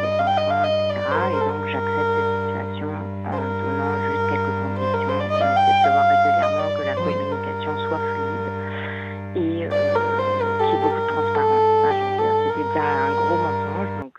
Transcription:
0, 0, Header, 1, 3, 480
1, 0, Start_track
1, 0, Tempo, 500000
1, 13462, End_track
2, 0, Start_track
2, 0, Title_t, "Kamancheh"
2, 0, Program_c, 0, 110
2, 34, Note_on_c, 0, 75, 74
2, 183, Note_on_c, 0, 77, 75
2, 197, Note_off_c, 0, 75, 0
2, 261, Note_on_c, 0, 79, 80
2, 275, Note_off_c, 0, 77, 0
2, 361, Note_on_c, 0, 75, 70
2, 375, Note_off_c, 0, 79, 0
2, 483, Note_on_c, 0, 77, 74
2, 498, Note_off_c, 0, 75, 0
2, 614, Note_on_c, 0, 75, 71
2, 628, Note_off_c, 0, 77, 0
2, 864, Note_on_c, 0, 74, 72
2, 878, Note_off_c, 0, 75, 0
2, 1070, Note_on_c, 0, 72, 63
2, 1084, Note_off_c, 0, 74, 0
2, 1098, Note_on_c, 0, 70, 57
2, 1112, Note_off_c, 0, 72, 0
2, 1157, Note_on_c, 0, 72, 66
2, 1171, Note_off_c, 0, 70, 0
2, 1283, Note_on_c, 0, 70, 59
2, 1298, Note_off_c, 0, 72, 0
2, 1351, Note_on_c, 0, 69, 53
2, 1365, Note_off_c, 0, 70, 0
2, 1431, Note_on_c, 0, 70, 69
2, 1445, Note_off_c, 0, 69, 0
2, 2916, Note_off_c, 0, 70, 0
2, 3192, Note_on_c, 0, 72, 54
2, 3245, Note_on_c, 0, 70, 76
2, 3260, Note_off_c, 0, 72, 0
2, 4578, Note_off_c, 0, 70, 0
2, 4599, Note_on_c, 0, 72, 70
2, 4742, Note_on_c, 0, 70, 70
2, 4756, Note_off_c, 0, 72, 0
2, 4887, Note_on_c, 0, 72, 72
2, 4901, Note_off_c, 0, 70, 0
2, 4995, Note_on_c, 0, 74, 68
2, 5009, Note_off_c, 0, 72, 0
2, 5083, Note_off_c, 0, 74, 0
2, 5088, Note_on_c, 0, 75, 81
2, 5138, Note_on_c, 0, 74, 64
2, 5153, Note_off_c, 0, 75, 0
2, 5159, Note_on_c, 0, 75, 71
2, 5173, Note_off_c, 0, 74, 0
2, 5198, Note_on_c, 0, 77, 82
2, 5212, Note_off_c, 0, 75, 0
2, 5343, Note_on_c, 0, 79, 86
2, 5357, Note_off_c, 0, 77, 0
2, 5607, Note_on_c, 0, 77, 84
2, 5621, Note_off_c, 0, 79, 0
2, 6170, Note_on_c, 0, 75, 71
2, 6184, Note_off_c, 0, 77, 0
2, 6331, Note_on_c, 0, 74, 71
2, 6346, Note_off_c, 0, 75, 0
2, 6688, Note_on_c, 0, 72, 65
2, 6703, Note_off_c, 0, 74, 0
2, 7029, Note_on_c, 0, 70, 70
2, 7043, Note_off_c, 0, 72, 0
2, 8830, Note_off_c, 0, 70, 0
2, 9332, Note_on_c, 0, 74, 80
2, 9556, Note_on_c, 0, 70, 74
2, 9571, Note_off_c, 0, 74, 0
2, 9779, Note_on_c, 0, 72, 76
2, 9793, Note_off_c, 0, 70, 0
2, 10004, Note_on_c, 0, 70, 80
2, 10019, Note_off_c, 0, 72, 0
2, 10170, Note_on_c, 0, 69, 75
2, 10179, Note_on_c, 0, 67, 65
2, 10185, Note_off_c, 0, 70, 0
2, 10193, Note_off_c, 0, 69, 0
2, 10221, Note_on_c, 0, 69, 75
2, 10235, Note_off_c, 0, 67, 0
2, 10284, Note_on_c, 0, 67, 69
2, 10299, Note_off_c, 0, 69, 0
2, 10391, Note_on_c, 0, 69, 73
2, 10405, Note_off_c, 0, 67, 0
2, 10488, Note_off_c, 0, 69, 0
2, 10494, Note_on_c, 0, 70, 74
2, 10899, Note_on_c, 0, 69, 85
2, 10914, Note_off_c, 0, 70, 0
2, 11430, Note_on_c, 0, 67, 75
2, 11444, Note_off_c, 0, 69, 0
2, 11699, Note_on_c, 0, 69, 73
2, 11714, Note_off_c, 0, 67, 0
2, 11998, Note_on_c, 0, 70, 82
2, 12012, Note_off_c, 0, 69, 0
2, 13462, Note_off_c, 0, 70, 0
2, 13462, End_track
3, 0, Start_track
3, 0, Title_t, "Cello"
3, 0, Program_c, 1, 42
3, 0, Note_on_c, 1, 43, 67
3, 1082, Note_off_c, 1, 43, 0
3, 1088, Note_on_c, 1, 43, 65
3, 6599, Note_off_c, 1, 43, 0
3, 6605, Note_on_c, 1, 43, 58
3, 12110, Note_off_c, 1, 43, 0
3, 12115, Note_on_c, 1, 43, 66
3, 13462, Note_off_c, 1, 43, 0
3, 13462, End_track
0, 0, End_of_file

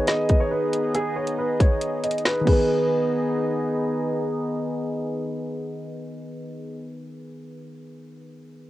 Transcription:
0, 0, Header, 1, 5, 480
1, 0, Start_track
1, 0, Key_signature, 5, "minor"
1, 0, Tempo, 434783
1, 1048, Time_signature, 4, 2, 24, 8
1, 9603, End_track
2, 0, Start_track
2, 0, Title_t, "Grand piano"
2, 0, Program_c, 0, 0
2, 86, Note_on_c, 0, 75, 93
2, 425, Note_off_c, 0, 75, 0
2, 447, Note_on_c, 0, 73, 84
2, 548, Note_off_c, 0, 73, 0
2, 567, Note_on_c, 0, 71, 68
2, 1019, Note_off_c, 0, 71, 0
2, 1049, Note_on_c, 0, 68, 100
2, 1250, Note_off_c, 0, 68, 0
2, 1284, Note_on_c, 0, 73, 85
2, 1488, Note_off_c, 0, 73, 0
2, 1529, Note_on_c, 0, 71, 79
2, 1730, Note_off_c, 0, 71, 0
2, 1765, Note_on_c, 0, 73, 87
2, 2218, Note_off_c, 0, 73, 0
2, 2249, Note_on_c, 0, 75, 74
2, 2450, Note_off_c, 0, 75, 0
2, 2487, Note_on_c, 0, 71, 86
2, 2689, Note_off_c, 0, 71, 0
2, 2727, Note_on_c, 0, 71, 82
2, 4363, Note_off_c, 0, 71, 0
2, 9603, End_track
3, 0, Start_track
3, 0, Title_t, "Analog synth pad"
3, 0, Program_c, 1, 89
3, 0, Note_on_c, 1, 59, 81
3, 0, Note_on_c, 1, 63, 75
3, 0, Note_on_c, 1, 68, 69
3, 0, Note_on_c, 1, 75, 86
3, 2692, Note_off_c, 1, 59, 0
3, 2692, Note_off_c, 1, 63, 0
3, 2692, Note_off_c, 1, 68, 0
3, 2692, Note_off_c, 1, 75, 0
3, 2727, Note_on_c, 1, 59, 76
3, 2727, Note_on_c, 1, 63, 70
3, 2727, Note_on_c, 1, 68, 72
3, 2727, Note_on_c, 1, 75, 85
3, 7466, Note_off_c, 1, 59, 0
3, 7466, Note_off_c, 1, 63, 0
3, 7466, Note_off_c, 1, 68, 0
3, 7466, Note_off_c, 1, 75, 0
3, 9603, End_track
4, 0, Start_track
4, 0, Title_t, "Synth keys"
4, 0, Program_c, 2, 88
4, 0, Control_c, 2, 64, 127
4, 0, Note_on_c, 2, 51, 64
4, 0, Note_on_c, 2, 59, 60
4, 0, Note_on_c, 2, 68, 63
4, 0, Note_on_c, 2, 71, 74
4, 2650, Note_off_c, 2, 51, 0
4, 2663, Note_on_c, 2, 51, 82
4, 2678, Note_off_c, 2, 59, 0
4, 2689, Note_off_c, 2, 68, 0
4, 2699, Note_off_c, 2, 71, 0
4, 2705, Note_on_c, 2, 59, 74
4, 2744, Control_c, 2, 64, 0
4, 2749, Note_on_c, 2, 68, 74
4, 2792, Note_on_c, 2, 71, 91
4, 2843, Control_c, 2, 64, 127
4, 2981, Control_c, 2, 64, 0
4, 3170, Control_c, 2, 64, 127
4, 7402, Note_off_c, 2, 51, 0
4, 7444, Note_off_c, 2, 59, 0
4, 7488, Note_off_c, 2, 68, 0
4, 7531, Note_off_c, 2, 71, 0
4, 9584, Control_c, 2, 64, 0
4, 9603, End_track
5, 0, Start_track
5, 0, Title_t, "Drums"
5, 81, Note_on_c, 9, 42, 79
5, 88, Note_on_c, 9, 38, 113
5, 192, Note_off_c, 9, 42, 0
5, 199, Note_off_c, 9, 38, 0
5, 322, Note_on_c, 9, 42, 82
5, 327, Note_on_c, 9, 36, 95
5, 432, Note_off_c, 9, 42, 0
5, 438, Note_off_c, 9, 36, 0
5, 811, Note_on_c, 9, 42, 95
5, 922, Note_off_c, 9, 42, 0
5, 1048, Note_on_c, 9, 42, 73
5, 1158, Note_off_c, 9, 42, 0
5, 1405, Note_on_c, 9, 42, 79
5, 1516, Note_off_c, 9, 42, 0
5, 1768, Note_on_c, 9, 36, 101
5, 1769, Note_on_c, 9, 42, 81
5, 1878, Note_off_c, 9, 36, 0
5, 1880, Note_off_c, 9, 42, 0
5, 2001, Note_on_c, 9, 42, 79
5, 2111, Note_off_c, 9, 42, 0
5, 2248, Note_on_c, 9, 42, 80
5, 2328, Note_off_c, 9, 42, 0
5, 2328, Note_on_c, 9, 42, 61
5, 2407, Note_off_c, 9, 42, 0
5, 2407, Note_on_c, 9, 42, 46
5, 2488, Note_on_c, 9, 38, 117
5, 2518, Note_off_c, 9, 42, 0
5, 2598, Note_off_c, 9, 38, 0
5, 2727, Note_on_c, 9, 36, 106
5, 2728, Note_on_c, 9, 49, 82
5, 2838, Note_off_c, 9, 36, 0
5, 2838, Note_off_c, 9, 49, 0
5, 9603, End_track
0, 0, End_of_file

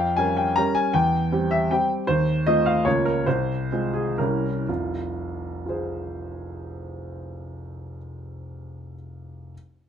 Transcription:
0, 0, Header, 1, 2, 480
1, 0, Start_track
1, 0, Key_signature, -4, "minor"
1, 0, Tempo, 376176
1, 1203, Time_signature, 3, 2, 24, 8
1, 2638, Tempo, 396563
1, 4078, Tempo, 442152
1, 4558, Tempo, 485437
1, 6478, Tempo, 462963
1, 7918, Tempo, 438276
1, 11048, End_track
2, 0, Start_track
2, 0, Title_t, "Grand piano"
2, 0, Program_c, 0, 0
2, 0, Note_on_c, 0, 41, 55
2, 0, Note_on_c, 0, 79, 65
2, 36, Control_c, 0, 64, 127
2, 210, Note_on_c, 0, 80, 78
2, 221, Note_off_c, 0, 41, 0
2, 222, Note_off_c, 0, 79, 0
2, 223, Note_on_c, 0, 55, 37
2, 232, Note_on_c, 0, 61, 41
2, 239, Note_on_c, 0, 70, 45
2, 469, Note_on_c, 0, 79, 65
2, 478, Note_off_c, 0, 80, 0
2, 677, Note_off_c, 0, 55, 0
2, 682, Note_off_c, 0, 61, 0
2, 686, Note_off_c, 0, 70, 0
2, 710, Note_on_c, 0, 82, 81
2, 725, Note_off_c, 0, 79, 0
2, 725, Note_on_c, 0, 55, 46
2, 730, Note_on_c, 0, 61, 44
2, 743, Note_on_c, 0, 70, 52
2, 751, Control_c, 0, 64, 0
2, 953, Note_on_c, 0, 80, 77
2, 959, Note_off_c, 0, 82, 0
2, 1150, Note_off_c, 0, 55, 0
2, 1152, Note_off_c, 0, 61, 0
2, 1160, Note_off_c, 0, 70, 0
2, 1193, Note_off_c, 0, 80, 0
2, 1193, Note_on_c, 0, 79, 75
2, 1198, Note_on_c, 0, 40, 59
2, 1416, Control_c, 0, 64, 127
2, 1661, Note_off_c, 0, 40, 0
2, 1687, Note_on_c, 0, 55, 40
2, 1687, Note_on_c, 0, 60, 42
2, 1698, Note_on_c, 0, 67, 46
2, 1924, Note_off_c, 0, 79, 0
2, 1925, Note_on_c, 0, 76, 73
2, 2128, Note_off_c, 0, 55, 0
2, 2128, Note_off_c, 0, 60, 0
2, 2134, Note_off_c, 0, 67, 0
2, 2171, Note_off_c, 0, 76, 0
2, 2181, Note_on_c, 0, 79, 68
2, 2185, Control_c, 0, 64, 0
2, 2188, Note_on_c, 0, 55, 46
2, 2190, Note_on_c, 0, 60, 47
2, 2196, Note_on_c, 0, 67, 49
2, 2412, Note_off_c, 0, 79, 0
2, 2600, Note_off_c, 0, 55, 0
2, 2601, Note_off_c, 0, 60, 0
2, 2604, Note_off_c, 0, 67, 0
2, 2645, Note_on_c, 0, 72, 83
2, 2659, Note_on_c, 0, 39, 58
2, 2832, Control_c, 0, 64, 127
2, 3103, Note_off_c, 0, 39, 0
2, 3110, Note_off_c, 0, 72, 0
2, 3119, Note_on_c, 0, 75, 80
2, 3127, Note_on_c, 0, 57, 42
2, 3130, Note_on_c, 0, 60, 40
2, 3134, Note_on_c, 0, 65, 45
2, 3353, Note_on_c, 0, 77, 71
2, 3358, Note_off_c, 0, 75, 0
2, 3555, Note_off_c, 0, 57, 0
2, 3556, Note_off_c, 0, 60, 0
2, 3559, Note_off_c, 0, 65, 0
2, 3583, Note_on_c, 0, 73, 72
2, 3591, Note_on_c, 0, 58, 39
2, 3593, Note_off_c, 0, 77, 0
2, 3597, Note_on_c, 0, 37, 55
2, 3610, Control_c, 0, 64, 0
2, 3610, Note_on_c, 0, 65, 41
2, 3827, Control_c, 0, 64, 127
2, 3828, Note_off_c, 0, 73, 0
2, 3830, Note_on_c, 0, 70, 63
2, 4029, Note_off_c, 0, 58, 0
2, 4039, Note_off_c, 0, 65, 0
2, 4065, Note_off_c, 0, 37, 0
2, 4076, Note_off_c, 0, 70, 0
2, 4085, Note_on_c, 0, 72, 73
2, 4093, Note_on_c, 0, 36, 56
2, 4094, Control_c, 0, 64, 0
2, 4343, Control_c, 0, 64, 127
2, 4551, Note_off_c, 0, 36, 0
2, 4575, Note_on_c, 0, 56, 36
2, 4581, Note_on_c, 0, 60, 38
2, 4590, Note_on_c, 0, 65, 39
2, 4792, Note_on_c, 0, 68, 59
2, 4796, Note_off_c, 0, 72, 0
2, 5003, Note_off_c, 0, 56, 0
2, 5005, Note_off_c, 0, 60, 0
2, 5010, Note_off_c, 0, 65, 0
2, 5033, Note_off_c, 0, 68, 0
2, 5033, Note_on_c, 0, 70, 54
2, 5043, Note_on_c, 0, 36, 50
2, 5044, Control_c, 0, 64, 0
2, 5044, Note_on_c, 0, 55, 38
2, 5052, Note_on_c, 0, 61, 34
2, 5058, Note_on_c, 0, 64, 36
2, 5296, Control_c, 0, 64, 127
2, 5501, Note_off_c, 0, 55, 0
2, 5505, Note_off_c, 0, 61, 0
2, 5508, Note_off_c, 0, 64, 0
2, 5521, Note_off_c, 0, 36, 0
2, 5531, Note_on_c, 0, 65, 44
2, 5535, Note_off_c, 0, 70, 0
2, 5536, Note_on_c, 0, 29, 41
2, 5536, Note_on_c, 0, 36, 43
2, 5546, Control_c, 0, 64, 0
2, 5763, Control_c, 0, 64, 127
2, 6480, Note_off_c, 0, 65, 0
2, 6496, Note_on_c, 0, 65, 34
2, 6518, Note_on_c, 0, 68, 32
2, 6533, Note_on_c, 0, 72, 32
2, 8953, Note_off_c, 0, 29, 0
2, 8953, Note_off_c, 0, 36, 0
2, 10007, Note_off_c, 0, 65, 0
2, 10019, Note_off_c, 0, 68, 0
2, 10027, Note_off_c, 0, 72, 0
2, 10666, Control_c, 0, 64, 0
2, 11048, End_track
0, 0, End_of_file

